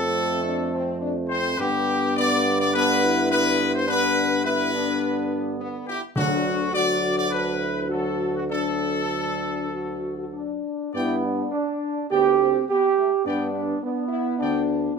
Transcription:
Already playing: F2 F3 A3 C4 A4
0.44 D4
0.73 C4
1.01 D4
1.29 C4 C5
1.59 G2 D3 B3 G4
2.17 D3 B3 D5
2.60 D5
2.73 D3 B3 D4 B4
3.03 E4
3.30 D3 B3 B4
3.74 C5
3.87 D3 B3 D4 B4
4.44 D3 B3 E4 B4
4.74 D4
5.60 B3
5.87 E4 G4
6.16 D2 D3 F#3 D4 F#4
6.73 D3 F#3 F#4 D5
7.18 D5
7.31 D4 B4
7.59 E4
7.89 D3 F#3 F#4 A4
8.35 F#4
8.50 D3 F#3 D4 A4
9.11 D4
9.71 F#4
10.18 F#4
10.33 D4
10.93 G2 B3 E4 D5 G5
11.24 D4
11.52 D4
12.09 D2 B3 G4 D5 G5
12.39 C4
12.68 B3 G4
12.97 A3
13.24 G2 B3 D4 D5 G5
13.53 B3
13.81 B3 D4
14.08 E4
14.39 D2 D4 D5 G5

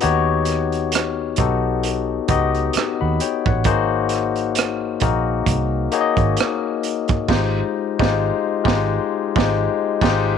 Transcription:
0.01 D#2 B3 D#4 F#4 G4 C#5, closed hi-hat
0.45 closed hi-hat
0.50 cross-stick
0.72 closed hi-hat
0.92 cross-stick, closed hi-hat
1.36 B1 B3 D#4 F#4 G4 A4, kick, closed hi-hat
1.83 closed hi-hat
2.28 C#2 B3 D#4 F#4 G4 D#5, kick, closed hi-hat
2.55 closed hi-hat
2.73 muted fingered electric bass stroke, cross-stick, closed hi-hat
3.01 D#2 F#5 B5
3.20 C#5 G5, closed hi-hat
3.46 A1 C#5 F#5, kick
3.64 G#1 A#3 D#4 F#4 G#4 C5, kick, closed hi-hat
4.09 closed hi-hat
4.14 cross-stick
4.36 closed hi-hat
4.55 cross-stick, closed hi-hat
5.00 A#1 A#3 D#4 F#4 G#4 A#4, kick, closed hi-hat
5.46 C2, kick, closed hi-hat
5.92 A#3 D#4 F#4 G#4 C#5, closed hi-hat
6.01 D#5
6.17 G#1, kick, closed hi-hat
6.37 cross-stick, closed hi-hat
6.83 closed hi-hat
7.08 kick, closed hi-hat
7.28 G#1 G#3 D#4 F4 G4 C5, kick, snare, crash
7.99 G#1 G#3 D#4 F4 G4 C5, kick, snare
8.64 G#1 G#3 D#4 F4 G4, kick, snare
9.35 G#1 G#3 D#4 F4 G4, kick, snare
9.44 C5
10.01 G#1 G#3 D#4 F4 G4, kick, snare, crash
10.10 C5

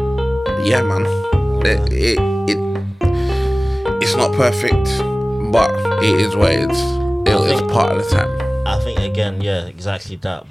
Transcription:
Already playing: C2 G#4
0.07 tombak ka
0.18 A#4
0.46 G2 C5, tombak tek
0.75 A#4
1.05 tombak tek
1.24 A#4
1.33 C2 G#4, tombak dum
1.61 tombak tek
1.89 tombak ka
2.04 tombak ka
2.17 G2 G4, tombak tek
2.47 tombak ka
2.75 tombak tek
3.01 C2 F4, tombak dum
3.29 G4, tombak tek
3.46 tombak ka
3.86 G2 A#4, tombak tek
4.14 G#4
4.44 tombak tek
4.70 C2 G4, tombak dum
4.99 G#4, tombak tek
5.14 tombak ka
5.56 G2 C5, tombak tek
5.85 A#4
5.91 C5
5.98 A#4
6.14 tombak tek
6.41 C2 E4, tombak dum
6.69 F4, tombak tek
6.85 tombak ka
7.27 G2 G4, tombak tek
7.55 G#4
7.84 A#4
8.12 C2 C5, tombak dum
8.40 tombak tek
8.55 tombak ka
8.69 tombak ka
8.83 tombak ka
8.97 G2, tombak tek
9.26 tombak tek
9.40 tombak ka

